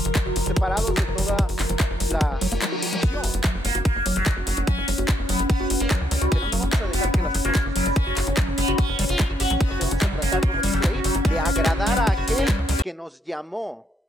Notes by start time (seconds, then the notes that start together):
Already playing: F3 A#4
0.05 F#1, closed hi-hat
0.15 F#3, kick, clap, closed hi-hat
0.26 F#1 F#4
0.36 F#1 F3, open hi-hat
0.46 F#1 F3, closed hi-hat
0.56 F#3, kick, closed hi-hat
0.67 F#1
0.77 F#1 F#3, open hi-hat
0.87 F#1 F#4, closed hi-hat
0.98 F3, kick, clap, closed hi-hat
1.08 F#1 F3
1.18 F#1 F#3, open hi-hat
1.28 F#1, closed hi-hat
1.39 F#3, kick, closed hi-hat
1.49 F#1 F#4, open hi-hat
1.59 F#1 F3, clap, open hi-hat
1.69 F#1 F3, closed hi-hat
1.80 F#3, kick, clap, closed hi-hat
1.90 F#1
2.00 F#1 F#3, open hi-hat
2.11 F#1 F#4, closed hi-hat
2.21 F3, kick, closed hi-hat, reverse cymbal
2.31 F#1 F3
2.41 F#1 F#3, open hi-hat
2.52 F#1 A#3, closed hi-hat
2.62 G3, clap, closed hi-hat
2.72 F#4
2.82 F#4, open hi-hat
2.93 G3, closed hi-hat
3.03 F#3 B3 C#4, kick, closed hi-hat
3.13 F#1 F#4
3.23 F#1, open hi-hat
3.34 F#1 F3, closed hi-hat
3.44 F#3, kick, clap, closed hi-hat
3.54 F#1 F3
3.65 F#1 F#3 A#3, open hi-hat
3.75 F#1 F#4, closed hi-hat
3.85 A#3, kick, closed hi-hat
3.95 F#1 F3
4.06 F#1 F#3, open hi-hat
4.16 F#1 F3 F#3, closed hi-hat
4.26 F#3, kick, clap, closed hi-hat
4.36 F#1 F#4
4.47 F#1 F#3, open hi-hat
4.57 F#1 F3, closed hi-hat
4.67 F#3 C#4, kick, closed hi-hat
4.78 F#1 F3
4.88 F#1 F#3, open hi-hat
4.98 F#1 F#4, closed hi-hat
5.08 kick, clap, closed hi-hat
5.19 F#1 F3
5.29 F#1 F#3 B3, open hi-hat
5.39 F#1 F3, closed hi-hat
5.50 F#3 B3, kick, closed hi-hat
5.60 F#1 F#4
5.70 F#1, open hi-hat
5.80 F#1 F3 A#3, closed hi-hat
5.91 F#3, kick, clap, closed hi-hat
6.01 C#2 F3
6.11 C#2 F#3 G3, open hi-hat
6.21 C#2 F#4, closed hi-hat
6.32 C#4, kick, closed hi-hat
6.42 F#1 F3
6.52 F#1 F#3, open hi-hat
6.63 F#1 F3, closed hi-hat
6.73 F#3, kick, clap, closed hi-hat
6.83 F#1 F#4
6.93 F#1 B3, open hi-hat
7.04 F#1 F3, closed hi-hat
7.14 F#3 B3, kick, closed hi-hat
7.24 F#1 F3
7.34 F#1 F#3, open hi-hat
7.45 F#1 A#3 F#4, closed hi-hat
7.55 kick, clap, closed hi-hat
7.65 F#1 F3
7.76 F#1 F#3 G3, open hi-hat
7.86 F#1 F3, closed hi-hat
7.96 F#3 C#4, kick, closed hi-hat
8.06 F#1 F#4
8.17 F#1, clap, open hi-hat
8.27 F#1 F3, closed hi-hat
8.37 F#3, kick, clap, closed hi-hat
8.47 F#1 F3
8.58 F#1 F#3 B3, open hi-hat
8.68 F#1 F#4, closed hi-hat
8.78 C#4, kick, closed hi-hat
8.89 F#1 F3
8.99 F#1 G3, open hi-hat
9.09 F#1 F4, closed hi-hat
9.19 G3, kick, clap, closed hi-hat
9.30 G1 F#4
9.40 G1 F#4 G4, open hi-hat
9.50 A#1 F#3, closed hi-hat
9.61 F#3 B3, kick, closed hi-hat
9.71 F#1 F#4
9.81 F#1, open hi-hat
9.91 F#1 F3, closed hi-hat
10.02 G3, kick, clap, closed hi-hat
10.12 F#1 F3
10.22 F#1 F#3 A#3, open hi-hat
10.32 F#1 F#4, closed hi-hat
10.43 kick, closed hi-hat
10.53 F#1 F3
10.63 F#1 G3, open hi-hat
10.74 F#1 F3 F#3, closed hi-hat
10.84 F#3, kick, clap, closed hi-hat
10.94 F#1 F#4
11.04 F#1 F#3, open hi-hat
11.15 F#1 F3, closed hi-hat
11.25 G3 C#4, kick, closed hi-hat
11.35 F#1 F3
11.45 F#1 F#3, open hi-hat
11.56 F#1 F#4, closed hi-hat
11.66 kick, clap, closed hi-hat
11.76 F#1 F3
11.87 F#1 G3 B3, open hi-hat
11.97 F#1 F3, closed hi-hat
12.07 F#3 B3, kick, closed hi-hat
12.17 F#1 F#4
12.28 F#1, open hi-hat
12.38 F#1 F3 A#3, closed hi-hat
12.48 G3, kick, clap, closed hi-hat
12.58 C#2 F3
12.69 C#2 F#3 G3, open hi-hat
12.79 C#2 F#4, closed hi-hat